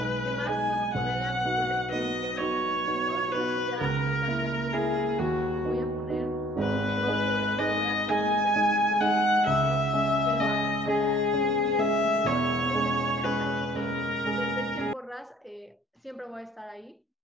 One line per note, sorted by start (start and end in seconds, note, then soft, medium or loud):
0.00 0.95 B1 medium
0.00 0.43 G#3 soft
0.00 0.43 D#4 soft
0.00 0.44 G#4 soft
0.00 0.48 B4 medium
0.46 0.92 G#3 soft
0.46 0.92 D#4 soft
0.46 0.92 G#4 soft
0.46 0.93 G#5 medium
0.94 1.42 B1 medium
0.94 1.89 F#5 medium
1.45 1.88 B3 soft
1.45 1.88 D#4 soft
1.45 1.88 F#4 soft
1.91 2.35 B3 soft
1.91 2.35 D#4 soft
1.91 2.35 F#4 soft
1.91 2.39 D#5 medium
2.37 2.83 B3 soft
2.37 2.82 D#4 soft
2.37 2.83 F#4 medium
2.37 3.33 C#5 medium
2.87 3.30 B3 soft
2.87 3.30 D#4 soft
2.87 3.30 F#4 soft
3.32 3.77 B3 soft
3.32 3.77 D#4 soft
3.32 3.77 F#4 soft
3.32 3.79 B4 medium
3.80 4.26 C#2 medium
3.80 4.74 A#4 medium
4.28 4.69 A#3 soft
4.28 4.69 E4 medium
4.73 5.15 A#3 medium
4.73 5.15 E4 medium
4.73 5.20 G#4 medium
5.18 5.63 D#2 medium
5.18 5.64 F#4 medium
5.65 6.06 B3 soft
5.65 6.06 D#4 soft
5.65 6.06 F#4 medium
6.10 6.52 B3 soft
6.10 6.52 D#4 medium
6.10 6.53 F#4 medium
6.56 7.04 G#1 medium
6.56 7.04 G#2 medium
6.56 7.60 B4 loud
7.08 7.54 G#3 soft
7.08 7.54 D#4 medium
7.08 7.54 G#4 medium
7.58 8.04 G#3 medium
7.58 8.05 D#4 medium
7.58 8.05 G#4 medium
7.58 8.11 D#5 medium
8.09 8.52 G#3 medium
8.09 8.52 D#4 medium
8.09 8.52 G#4 medium
8.09 9.02 G#5 loud
8.56 8.97 G#3 medium
8.56 8.97 D#4 medium
8.56 8.97 G#4 medium
9.00 9.42 G#3 soft
9.00 9.42 D#4 medium
9.00 9.42 G#4 medium
9.00 9.46 F#5 loud
9.46 9.91 C#2 medium
9.46 10.41 E5 loud
9.93 10.36 G#3 medium
9.93 10.36 C#4 medium
9.93 10.36 G#4 medium
10.39 10.83 G#3 medium
10.39 10.83 C#4 medium
10.39 10.83 G#4 medium
10.39 10.86 D#5 medium
10.87 11.29 G#3 medium
10.87 11.29 C#4 medium
10.87 11.29 G#4 medium
10.87 11.81 G#4 medium
11.34 11.75 G#3 medium
11.34 11.75 C#4 medium
11.34 11.76 G#4 medium
11.78 12.22 G#3 medium
11.78 12.22 C#4 medium
11.78 12.22 G#4 medium
11.78 12.28 E5 loud
12.25 12.73 E1 medium
12.25 12.74 E2 medium
12.25 13.26 C#5 loud
12.75 13.21 G#3 soft
12.75 13.21 C#4 soft
12.75 13.21 G#4 medium
13.24 13.71 G#3 soft
13.24 13.71 C#4 soft
13.24 13.72 G#4 medium
13.24 13.77 B4 medium
13.75 14.23 G#3 medium
13.75 14.23 C#4 soft
13.75 14.23 G#4 medium
13.75 14.82 A#4 medium
14.26 14.74 G#3 soft
14.26 14.75 C#4 soft
14.26 14.75 G#4 medium
14.77 14.93 G#3 soft
14.77 14.93 C#4 soft
14.77 14.93 G#4 soft
14.77 14.93 G#4 medium